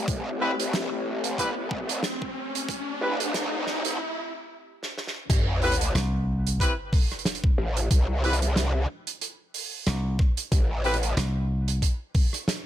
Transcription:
Already playing: A3 C4 G4, riser
0.08 A1, kick, closed hi-hat
0.41 C4 E4 G4 B4
0.59 A1, closed hi-hat
0.73 snare, closed hi-hat
0.92 A1
1.24 closed hi-hat
1.38 C4 E4 G4 B4, kick, closed hi-hat
1.57 A1
1.71 kick
1.89 cross-stick, closed hi-hat
2.03 snare, closed hi-hat
2.22 kick
2.55 closed hi-hat
2.69 kick, closed hi-hat
3.01 A1 C4 E4 G4 B4
3.20 closed hi-hat
3.34 snare, closed hi-hat
3.66 D2, snare
3.85 C2, closed hi-hat
4.83 snare
4.98 snare
5.07 snare
5.30 A1, kick, closed hi-hat, crash, sub drop
5.62 C4 E4 G4 B4, open hi-hat
5.72 closed hi-hat
5.81 closed hi-hat
5.95 C2, snare, closed hi-hat
6.47 closed hi-hat
6.60 C4 E4 G4 B4, kick, closed hi-hat
6.93 kick, open hi-hat
7.12 cross-stick, closed hi-hat
7.19 closed hi-hat
7.25 snare, closed hi-hat
7.35 closed hi-hat
7.44 kick
7.58 A1
7.77 closed hi-hat
7.91 C2, kick, closed hi-hat
8.24 C4 E4 G4 B4, open hi-hat
8.33 closed hi-hat
8.42 closed hi-hat
8.56 snare, closed hi-hat
9.07 closed hi-hat
9.21 closed hi-hat
9.54 open hi-hat
9.87 C2, snare, closed hi-hat
10.19 kick, cross-stick
10.37 closed hi-hat
10.52 A1, kick, closed hi-hat
10.84 C4 E4 G4 B4, open hi-hat
10.94 closed hi-hat
11.03 closed hi-hat
11.17 C2, snare, closed hi-hat
11.68 closed hi-hat
11.82 kick, closed hi-hat
12.14 kick, open hi-hat
12.33 cross-stick, closed hi-hat
12.48 snare, closed hi-hat

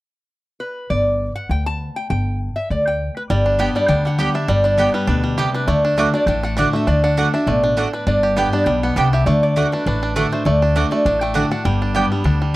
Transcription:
0.60 B4
0.90 G1 D5
1.35 F#5
1.49 D2 G5
1.66 A5
1.96 G5
2.10 G1 G5
2.56 E5
2.70 D2 D5
2.87 G5
3.17 B4
3.30 G1 G2 G3 D5
3.46 D4
3.59 G3 B3 D4 G4 D5 G5
3.75 G3 D4 G4 D5
3.88 D2 D3 D4 G5
4.05 G3 F#5
4.19 G3 B3 D4 G4 D5 G5
4.34 D4 G4 E5
4.48 G1 G2 G3 D5
4.64 D4 D5
4.77 G3 B3 D4 G4 D5 G5
4.94 G3 B4
5.07 D2 B2 D4 B4
5.24 G3
5.38 C3 B3 G4 D5 G5
5.54 D4 B4
5.67 D2 D3 A3 D5
5.85 D4
5.97 D3 A3 D4 F#4 D5 F#5
6.14 D4 F#4 D5
6.26 A1 A2 D4 G5
6.43 D4 F#5
6.57 D3 A3 D4 F#4 D5 F#5
6.73 A3 D4 F#4 E5
6.87 D2 D3 D4 D5
7.04 D4 F#5
7.17 D3 A3 D4 F#4 D5 F#5
7.33 D4 F#4 E5
7.47 A1 B2 A3 D5
7.64 D4
7.77 A2 A3 D4 F#4 D5 F#5
7.93 D4 B4
8.07 G1 G2 D4 D5
8.23 G4
8.36 G3 B3 D4 G4 D5 G5
8.52 D4 G4 D5
8.66 B1 B2 G3 G5
8.83 B3 F#5
8.96 C2 C3 B3 D4 G4 D5 G5
9.13 G4 E5
9.26 D2 D3 A3 D5
9.43 D5
9.56 D3 A3 D4 F#4 D5 F#5
9.72 D4 F#4 B4
9.86 A1 A2 D4 B4
10.03 D4
10.15 D3 A3 D4 F#4 D5 F#5
10.32 A3 D4 F#4 C5
10.45 D2 D3 A3 D5
10.62 D4
10.76 D3 A3 D4 F#4 D5 F#5
10.91 A3 D4 F#4 D5
11.05 A1 A2 D4
11.21 A3 G5
11.34 D3 A3 D4 F#4 D5 F#5
11.51 D4 F#4 F#5
11.65 G1 G2 G3 G5
11.82 D4
11.95 G3 B3 D4 G4 D5 G5
12.11 G3 D4 G4
12.24 D2 D3 D4
12.42 G3

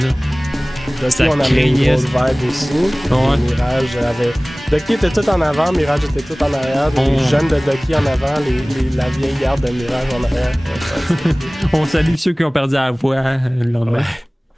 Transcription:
0.00 B3, ride, shaker
0.10 D2, kick, ride, shaker
0.22 D3, shaker
0.32 F#3, ride, high conga
0.44 shaker
0.53 D2, snare, ride, shaker
0.66 shaker
0.75 C3, ride
0.87 snare, ride, high conga, shaker
0.97 D3, ride, shaker
1.09 C4, shaker
1.19 D2 F#3, kick, ride
1.31 shaker
1.40 F#3, snare, ride, high conga, shaker
1.52 A3, kick, shaker
1.62 A1, ride
1.74 snare, shaker
1.84 D2, kick, ride, shaker
1.97 shaker
2.06 F#3, ride, high conga
2.18 shaker
2.27 D2, snare, ride, shaker
2.40 C3, shaker
2.49 D3, snare, ride
2.61 snare, ride, high conga, shaker
2.71 snare, ride, shaker
2.83 snare, ride, shaker
2.93 F#3, snare, ride
3.05 A1 D3, snare, ride, shaker
3.14 C4, snare, ride, high conga, shaker
3.27 A1, snare, ride, shaker
3.36 D2
3.48 D3, shaker
3.58 E2, kick, ride, shaker
3.70 E3, shaker
3.80 G3, ride, high conga
3.92 shaker
4.01 E2, snare, ride, shaker
4.14 shaker
4.23 D3, ride
4.35 kick, high conga, shaker
4.45 E3, ride, shaker
4.57 D4, shaker
4.67 E2 G3, kick, ride
4.79 shaker
4.88 G3, snare, ride, high conga, shaker
5.01 B3, kick, shaker
5.10 B1, ride
5.22 snare, shaker
5.32 E2, kick, ride, shaker
5.44 shaker
5.54 G3, ride, high conga
5.66 shaker
5.75 E2, snare, ride, shaker
5.88 D3, shaker
5.97 E3, kick, ride
6.09 kick, high conga, shaker
6.19 ride, shaker
6.31 shaker
6.40 E2 G3, snare, ride
6.53 D3, shaker
6.62 G3, ride, high conga, shaker
6.74 snare, ride, shaker
6.84 B1
6.96 B3, ride, shaker
7.06 D2, kick, ride, shaker
7.18 D3, shaker
7.27 F#3, ride, high conga
7.40 shaker
7.49 D2, snare, ride, shaker
7.62 shaker
7.71 C3, ride
7.83 kick, high conga, shaker
7.93 D3, ride, shaker
8.05 C4, shaker
8.14 D2 F#3, kick, ride
8.27 shaker
8.36 F#3, snare, ride, high conga, shaker
8.49 A3, kick, shaker
8.58 A1, ride
8.70 snare, shaker
8.80 D2, kick, ride, shaker
8.92 shaker
9.01 F#3, ride, high conga
9.13 shaker
9.23 D2, snare, ride, shaker
9.35 C3, shaker
9.45 D3, kick, ride
9.57 kick, high conga, shaker
9.67 ride, shaker
9.79 shaker
9.88 F#3, snare, ride
10.01 C3, shaker
10.10 F#3, ride, high conga, shaker
10.22 A1, shaker
10.32 C2, snare, ride
10.44 A3, kick, shaker
10.53 E2, kick, ride, shaker
10.66 E3, shaker
10.75 G3, ride, high conga
10.87 shaker
10.97 E2, snare, ride, shaker
11.09 shaker
11.18 D3, ride
11.31 kick, high conga, shaker
11.41 E3, ride, shaker
11.53 D4, shaker
11.62 E2 G3, kick, ride
11.75 shaker
11.84 G3, snare, ride, high conga, shaker
11.96 B3, kick, shaker
12.06 B1, ride

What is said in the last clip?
Là. Ducky, on avait une grosse vibe aussi. Mirage avait. Ducky était tout en avant, Mirage était tout en arrière. Les jeunes de Ducky en avant, les, les, la vieille garde de Mirage en arrière. on salue ceux qui ont perdu la voix euh, le lendemain.